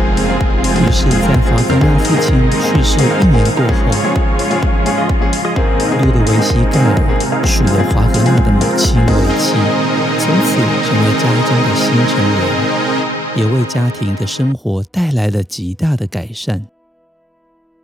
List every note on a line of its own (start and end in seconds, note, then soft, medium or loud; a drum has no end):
0.00 0.38 F1 medium
0.00 1.79 G#2 medium
0.00 3.65 C3 medium
0.00 0.26 F3 loud
0.00 1.79 F3 medium
0.00 0.26 G#3 medium
0.00 0.26 C4 medium
0.00 0.38 C4 medium
0.00 1.79 C4 medium
0.00 0.38 F4 medium
0.00 1.79 F4 medium
0.00 0.26 G#4 loud
0.00 0.38 G#4 medium
0.17 open hi-hat loud
0.28 0.73 F3 medium
0.28 0.73 G#3 medium
0.28 0.73 C4 medium
0.28 0.73 G#4 loud
0.41 0.85 F1 medium
0.41 0.85 C4 medium
0.41 0.85 F4 medium
0.41 0.85 G#4 medium
0.41 kick loud
0.64 open hi-hat loud
0.75 1.08 F3 medium
0.75 1.08 G#3 medium
0.75 1.08 C4 medium
0.75 1.08 G#4 loud
0.75 open hi-hat medium
0.88 1.20 F1 loud
0.88 1.20 C4 medium
0.88 1.20 F4 medium
0.88 1.20 G#4 medium
0.88 kick loud
1.10 1.43 F3 medium
1.10 1.43 G#3 medium
1.10 1.43 C4 medium
1.10 1.44 G#4 medium
1.10 open hi-hat loud
1.23 1.33 F1 medium
1.23 1.35 C4 medium
1.23 1.35 F4 medium
1.23 1.35 A#4 medium
1.34 kick loud
1.46 1.56 F3 medium
1.46 1.56 G#3 medium
1.46 1.57 C4 medium
1.46 1.57 G#4 loud
1.58 open hi-hat loud
1.70 1.79 F2 medium
1.70 1.78 C4 medium
1.70 1.78 F4 medium
1.70 1.78 A#4 loud
1.81 2.13 G#2 medium
1.81 2.13 D#3 medium
1.81 3.67 D#3 medium
1.81 3.67 G#3 medium
1.81 2.14 A#3 medium
1.81 3.67 A#3 medium
1.81 2.25 C4 medium
1.81 2.14 C4 medium
1.81 3.67 D#4 medium
1.81 2.25 D#4 medium
1.81 2.25 G#4 medium
1.81 2.14 G#4 loud
1.81 2.25 A#4 medium
1.81 kick loud
2.05 open hi-hat loud
2.16 2.60 G#2 medium
2.16 2.60 D#3 medium
2.16 2.61 A#3 medium
2.16 2.61 C4 medium
2.16 2.61 G#4 loud
2.28 2.72 C4 medium
2.28 2.72 D#4 medium
2.28 2.72 A#4 medium
2.28 2.72 D#5 loud
2.28 kick loud
2.52 open hi-hat medium
2.63 2.95 G#2 medium
2.63 2.96 D#3 medium
2.63 2.96 A#3 medium
2.63 2.96 C4 medium
2.63 2.96 G#4 medium
2.75 3.07 C4 medium
2.75 3.07 D#4 medium
2.75 3.07 G#4 medium
2.75 3.07 A#4 medium
2.75 3.07 D#5 medium
2.75 kick loud
2.98 3.31 G#2 medium
2.98 3.31 D#3 medium
2.98 3.31 A#3 medium
2.98 3.31 C4 medium
2.98 3.31 G#4 loud
2.98 open hi-hat loud
3.10 3.23 C4 medium
3.10 3.23 D#4 medium
3.10 3.23 G#4 medium
3.10 3.23 A#4 medium
3.10 3.23 F5 medium
3.22 kick loud
3.33 3.44 G#2 medium
3.33 3.44 D#3 medium
3.33 3.44 A#3 medium
3.33 3.44 C4 medium
3.33 3.44 G#4 loud
3.45 open hi-hat loud
3.57 3.66 C4 medium
3.57 3.66 D#4 medium
3.57 3.66 G#4 medium
3.57 3.66 A#4 medium
3.57 3.66 F5 medium
3.68 5.54 G#2 medium
3.68 5.54 C#3 medium
3.68 4.01 F3 medium
3.68 5.54 F3 medium
3.68 4.01 G#3 medium
3.68 5.54 C#4 medium
3.68 4.01 C#4 medium
3.68 4.13 F4 medium
3.68 5.54 F4 medium
3.68 4.13 G#4 medium
3.68 4.01 G#4 loud
3.68 4.13 C#5 medium
3.68 kick loud
3.92 open hi-hat loud
4.03 4.48 F3 medium
4.03 4.48 G#3 medium
4.03 4.48 C#4 medium
4.03 4.48 G#4 medium
4.16 4.60 F4 medium
4.16 4.60 G#4 medium
4.16 kick loud
4.39 open hi-hat loud
4.50 4.83 F3 medium
4.50 4.83 G#3 medium
4.50 4.83 C#4 medium
4.50 4.83 G#4 loud
4.50 open hi-hat medium
4.63 4.95 F4 medium
4.63 4.95 G#4 medium
4.63 4.95 C#5 medium
4.63 kick loud
4.85 5.18 F3 medium
4.85 5.18 G#3 medium
4.85 5.18 C#4 medium
4.85 5.19 G#4 medium
4.85 open hi-hat medium
4.98 5.10 F4 medium
4.98 5.10 G#4 medium
4.98 5.10 D#5 loud
5.09 kick loud
5.21 5.31 F3 medium
5.21 5.31 G#3 medium
5.21 5.32 C#4 medium
5.21 5.32 G#4 loud
5.33 open hi-hat medium
5.45 5.53 F4 medium
5.45 5.53 G#4 medium
5.45 5.53 D#5 loud
5.56 5.88 G#2 medium
5.56 9.04 C3 medium
5.56 5.88 D#3 medium
5.56 7.42 D#3 medium
5.56 7.42 G#3 medium
5.56 7.42 A#3 medium
5.56 5.89 A#3 medium
5.56 6.00 C4 medium
5.56 5.89 C4 medium
5.56 7.42 D#4 medium
5.56 6.00 D#4 medium
5.56 6.00 G#4 medium
5.56 5.89 G#4 loud
5.56 6.00 A#4 medium
5.56 6.00 D#5 medium
5.56 kick loud
5.80 open hi-hat loud
5.91 6.35 G#2 medium
5.91 6.35 D#3 medium
5.91 6.36 A#3 medium
5.91 6.36 C4 medium
5.91 6.36 G#4 medium
6.03 6.47 C4 medium
6.03 6.47 D#4 medium
6.03 6.47 G#4 medium
6.03 6.47 A#4 medium
6.03 6.47 D#5 loud
6.03 kick loud
6.27 open hi-hat medium
6.38 6.70 G#2 medium
6.38 6.70 D#3 medium
6.38 6.71 A#3 medium
6.38 6.71 C4 medium
6.38 6.71 G#4 medium
6.50 6.82 C4 medium
6.50 6.82 D#4 medium
6.50 6.82 G#4 medium
6.50 6.82 A#4 medium
6.50 6.82 D#5 medium
6.50 kick loud
6.73 7.05 G#2 medium
6.73 7.06 D#3 medium
6.73 7.06 A#3 medium
6.73 7.06 C4 medium
6.73 7.06 G#4 medium
6.73 open hi-hat medium
6.85 6.98 C4 medium
6.85 6.98 D#4 medium
6.85 6.98 G#4 medium
6.85 6.98 A#4 medium
6.85 6.98 F5 loud
6.97 kick loud
7.08 7.19 G#2 medium
7.08 7.19 D#3 medium
7.08 7.19 A#3 medium
7.08 7.19 C4 medium
7.08 7.19 G#4 loud
7.20 open hi-hat medium
7.32 7.41 C4 medium
7.32 7.41 D#4 medium
7.32 7.41 G#4 medium
7.32 7.41 A#4 medium
7.32 7.41 F5 loud
7.43 9.06 G#2 medium
7.43 7.76 F3 medium
7.43 9.06 F3 medium
7.43 7.76 G#3 medium
7.43 9.06 C4 medium
7.43 7.88 C4 medium
7.43 7.76 C4 medium
7.43 9.06 F4 medium
7.43 7.76 G#4 loud
7.43 kick loud
7.67 open hi-hat medium
7.78 8.23 F3 medium
7.78 8.23 G#3 medium
7.78 8.23 C4 medium
7.78 8.23 G#4 loud
7.91 8.35 C4 medium
7.91 8.35 F4 medium
7.91 8.35 G#4 loud
7.91 kick loud
8.14 open hi-hat loud
8.25 8.58 F3 medium
8.25 8.58 G#3 medium
8.25 8.58 C4 medium
8.25 8.58 G#4 medium
8.25 open hi-hat medium
8.38 8.70 C4 medium
8.38 8.70 G#4 medium
8.38 kick loud
8.60 8.93 F3 medium
8.60 8.93 G#3 medium
8.60 8.93 C4 medium
8.60 8.94 A#4 medium
8.60 open hi-hat medium
8.73 8.85 C4 medium
8.73 8.85 F4 medium
8.73 8.85 A#4 medium
8.84 kick loud
8.96 9.05 F3 medium
8.96 9.05 G#3 medium
8.96 9.05 C4 medium
8.96 9.05 G#4 medium
9.06 13.00 A#2 medium
9.06 12.99 D#3 medium
9.06 13.00 D#3 medium
9.06 13.00 G#3 medium
9.06 13.00 A#3 medium
9.06 13.00 C4 medium
9.06 13.01 C4 medium
9.06 13.00 D#4 medium
9.06 13.00 G#4 medium
9.06 13.02 G#4 medium
9.06 13.00 A#4 medium
9.06 13.00 D#5 loud
9.06 kick loud
9.06 crash medium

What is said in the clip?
于是，在华格纳父亲去世一年过后，路德维希·盖尔娶了华格纳的母亲为妻，从此成为家中的新成员。也为家庭的生活带来了极大的改善。